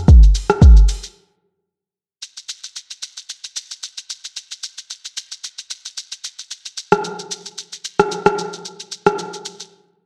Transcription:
0.08 kick, shaker
0.23 shaker
0.35 open hi-hat, shaker
0.50 cross-stick, shaker
0.62 kick, shaker
0.77 shaker
0.89 open hi-hat, shaker
1.03 shaker
2.22 shaker
2.37 shaker
2.49 shaker
2.64 shaker
2.76 shaker
2.91 shaker
3.03 shaker
3.17 shaker
3.29 shaker
3.44 shaker
3.56 shaker
3.71 shaker
3.83 shaker
3.98 shaker
4.10 shaker
4.25 shaker
4.37 shaker
4.51 shaker
4.63 shaker
4.78 shaker
4.90 shaker
5.05 shaker
5.17 shaker
5.32 shaker
5.44 shaker
5.58 shaker
5.71 shaker
5.85 shaker
5.97 shaker
6.12 shaker
6.24 shaker
6.39 shaker
6.51 shaker
6.66 shaker
6.77 shaker
6.92 cross-stick, shaker
7.04 shaker
7.19 shaker
7.31 shaker
7.46 shaker
7.58 shaker
7.73 shaker
7.85 shaker
7.99 cross-stick, shaker
8.12 shaker
8.26 cross-stick, shaker
8.38 shaker
8.53 shaker
8.65 shaker
8.80 shaker
8.92 shaker
9.06 cross-stick, shaker
9.19 shaker
9.33 shaker
9.45 shaker
9.60 shaker

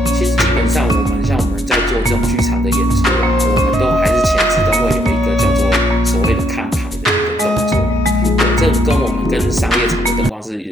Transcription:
Already playing: A#1 C#5
0.06 C#4, muted conga, shaker
0.25 shaker
0.39 F4, clap, mid tom, shaker
0.57 A#3
0.73 shaker
0.90 C#4, kick, muted conga, high conga, shaker
1.05 F1, kick, shaker
1.24 mid tom
1.39 kick, high conga, shaker
1.58 shaker
1.72 F1 F4, clap, shaker
2.06 A#3, mid tom, shaker
2.23 low conga, shaker
2.39 A#1 A#3, kick, muted conga, high conga, shaker
2.72 C#4, muted conga, shaker
2.90 mid tom, shaker
3.05 F4 C5, clap, shaker
3.23 A#3
3.40 shaker
3.56 C#4, kick, muted conga, high conga, low conga, shaker
3.73 F1 D#5, mid tom, shaker
3.91 high conga
4.05 kick, muted conga, shaker
4.24 kick, shaker
4.39 F4, clap, shaker
4.57 mid tom, high conga
4.73 A#3, shaker
4.90 muted conga, low conga, shaker
5.06 A#1 A#3 C#5, kick, muted conga, high conga, shaker
5.39 C#4, mid tom, muted conga, shaker
5.58 shaker
5.73 F4, clap, shaker
5.91 A#3
6.06 shaker
6.24 C#4, kick, mid tom, muted conga, high conga, shaker
6.39 kick, shaker
6.72 kick, high conga, shaker
6.90 F1, shaker
7.06 G#4, clap, mid tom, shaker
7.39 G#3 D#5, shaker
7.57 low conga, shaker
7.71 A#1 A#3, kick, mid tom, muted conga, high conga, shaker
8.06 G#3, muted conga, shaker
8.22 F3 A#3 D#4 G#4, shaker
8.39 F4, clap, shaker
8.58 A#3, mid tom
8.74 shaker
8.90 C4, kick, muted conga, high conga, low conga, shaker
9.06 F1, shaker
9.22 F3 A#3 D#4, high conga
9.27 G#4
9.39 kick, mid tom, muted conga, shaker
9.58 kick, shaker
9.72 F4, clap, shaker
9.91 high conga
10.06 A#3, shaker
10.24 mid tom, muted conga, low conga, shaker

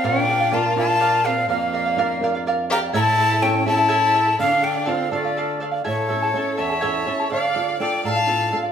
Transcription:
0.04 A#2 D4 A#4 D5 F5 G5
0.29 A#4 D5 F5
0.40 D5 F5
0.51 D4 F4 A#4 D5 F5 A5
0.76 D4 F4 A#4 D5 F5 A5
0.89 D5 F5
1.01 A#4 D5 F5
1.24 C4 A#4 D5 F5
1.38 D5 F5
1.48 F2 A#3 A#4 D5 F5
1.73 A#4 D5 F5
1.86 D5 F5
1.97 D4 F4 A#4 D5 F5
2.20 D4 F4 A#4 D5 F5
2.35 D5 F5
2.47 A#4 D5 F5
2.70 G4 A#4 D5 F5 A#5
2.81 D5 F5
2.93 A2 E4 A4 C#5 E5 A5 A#5
3.00 A5
3.18 E4 A4 E5 A5
3.32 E4 A4 A5
3.42 C#4 E4 A4 E5 G5 A5
3.66 C#4 E4 A4 E5 A5
3.77 E4 A4 A5
3.89 E4 A4 C#5 E5 A5
4.14 E4 A4 E5 A5
4.26 E4 A4 A5
4.38 D3 D4 A4 D5 F5
4.62 D4 A4 D5 F5 G5
4.75 D5 F5
4.85 C4 D4 F4 A4 D5 F5
5.11 A3 D4 F4 A4 D5 F5
5.24 D5 F5
5.37 A4 D5 F5
5.60 A4 D5 F5
5.72 D5 F5
5.84 A2 E4 A4 C#5 E5 A5
6.09 C#4 E4 A4 E5 A5
6.22 E4 A4 A5
6.34 C#4 E4 A4 E5 A5
6.57 E2 E4 A4 C#5 E5 A5
6.70 E4 A4 A5
6.81 C#4 E4 A4 C#5 E5 A5
7.07 C#4 E4 A4 E5 A5
7.20 E4 A4 A5
7.30 D3 A4 D5 F5
7.54 D4 F4 A4 D5 F5
7.68 D5 F5
7.79 D4 F4 A4 D5 F5 G5
8.04 A2 A4 D5 F5 A#5
8.09 A5
8.16 F5
8.27 D4 F4 A4 D5 F5
8.52 D4 F4 A4 D5 F5
8.63 D5 F5

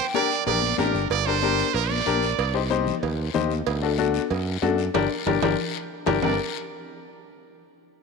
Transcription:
Already playing: G5
0.14 D4 G4 A#4 D5, high conga, short guiro
0.31 short guiro
0.46 A#1 D4 G4 A#4 D5, cowbell, low conga, long guiro
0.62 high conga
0.78 A1 D4 G4 A#4, high conga, low timbale, short guiro
0.94 G1, short guiro
1.10 G1 D5, cowbell, long guiro
1.26 D4 G4 A#4 C5
1.42 D4 G4 A#4, high conga, short guiro
1.58 short guiro
1.74 A#1 A#4, cowbell, long guiro
1.90 D5, high conga
2.06 A#1 D4 G4 A#4, high conga, short guiro
2.23 short guiro
2.38 C2, cowbell, long guiro
2.54 D#4 G4 C5
2.70 D#4 G4 C5, high conga, short guiro
2.86 low conga, short guiro
3.03 D#2, cowbell, long guiro
3.34 D#2 D#4 G4 C5, high conga, low conga, short guiro
3.50 short guiro
3.66 D2, cowbell, long guiro
3.82 D4 F#4 A4
3.98 D4 F#4 A4, high conga, short guiro
4.14 short guiro
4.30 F#2, cowbell, long guiro
4.62 F#2 D4 F#4 A4, high conga, low timbale, short guiro
4.78 short guiro
4.94 G1 D4 G4 A#4, low conga, high timbale, long guiro
5.26 G1 D4 G4 A#4, low conga, high timbale, long guiro
5.42 G1 D4 G4 A#4, low conga, high timbale, long guiro
6.06 G1 D4 G4 A#4, low conga, high timbale, long guiro
6.22 G1 D4 G4 A#4 D5, low conga, low timbale, long guiro

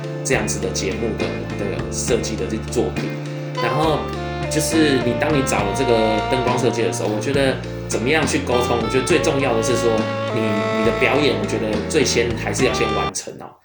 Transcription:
Already playing: D3 F3 A3 C4 D4 A4
0.03 E4 F4 A4 C5, ride
0.32 D2 D3 A3 C4 E4 F4 A4 C5, kick, ride
0.62 E4 F4 A4 C5, ride
0.91 D3 A3 C4 E4 F4 A4 C5, ride
1.19 A1 A3 C4 E4 F4 A4 D5, snare, ride
1.50 D3 A3 C4 E4 F4 A4 C5, ride
1.78 D2 E4 F4 A4 C5, kick, ride
2.06 D2 D3 A3 C4 C#4 D#4 E4 F4 F#4 A#4, kick, ride
2.11 A4 C5
2.37 C4 D4 E4 F4 A4 C5, ride
2.67 E4 F4 A4 D5, ride
2.96 D3 A3 C4 E4 F4 A4 C5, snare, ride
3.25 E4 F4 A4 C5, ride
3.53 E4 F4 A4 C5, ride
3.57 C5
3.83 D2 D3 A3 C4 E4 F4 A4 C5, kick, ride
3.87 G4
4.11 E4 F4 A4 C5, ride
4.16 F4
4.41 D3 A3 C4 E4 F4 A4 C5, ride
4.45 D4
4.70 A1 A3 C4 E4 F4 A4 C5, snare, ride
4.99 D3 A3 C4 D4 E4 F4 A4 C5, ride
5.28 D2 E4 F4 A4 C5, kick, ride
5.33 C4
5.57 A#1 A#2 F3 F#3 A3 A#3 B3 D4 D#4 F4 A4 A#4 C5, kick, ride
5.87 F3 A#3 D4 F4 A4 C5, ride
6.16 D4 F4 A4 C5, ride
6.44 A#2 F3 A3 D4 F4 A4 C5, ride
6.48 snare
6.76 D4 F4 A4 D5, ride
7.04 D4 F4 A4 C5, snare, ride
7.33 A#1 A#2 F3 A3 D4 F4 A4 D5, kick, ride
7.63 D4 F4 A4 C5, ride
7.91 A#2 F3 A3 D4 F4 A4 C5, ride
8.21 F2 F3 A3 D4 F4 A4 C5, snare, ride
8.51 A#2 F3 A3 D4 F4 G4 A4 C5, ride
8.81 A#1 D4 F4 A4 D5, kick, ride
9.08 A1 A2 G3 A#3 C#4 E4 G4 A4 A#4 C#5, kick, ride
9.39 C#4 E4 G4 A#4 C#5, ride
9.68 E4 G4 A#4 C#5, ride
9.97 A2 G3 A#3 C#4 E4 G4 A#4, snare, ride
10.26 E4 G4 A#4 C#5, ride
10.30 A3
10.55 E4 G4 A#4 C#5, ride
10.84 A1 A2 G3 A#3 C#4 E4 G4 A#4 C#5, kick, ride
11.12 E4 G4 A#4 C#5, ride
11.42 A2 G3 A#3 C#4 E4 G4 A#4 C#5, ride
11.71 E2 G3 A#3 C#4 E4 G4 A#4 C#5, snare, ride
12.01 A2 G3 A#3 C#4 E4 G4 A#4 C#5 A5, ride
12.28 A1 E4 G4 A#4 C#5 G5, kick, ride
12.58 D2 D3 F3 A3 C4 D4 E4 F4 G4 A4 C5, kick, ride
12.89 E4 F4 A4 C5, ride

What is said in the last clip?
这样子的节目的的设计的这作品，然后。就是你当你找了这个灯光设计的时候，我觉得怎么样去沟通？我觉得最重要的是说，你你的表演，我觉得最先还是要先完成哦，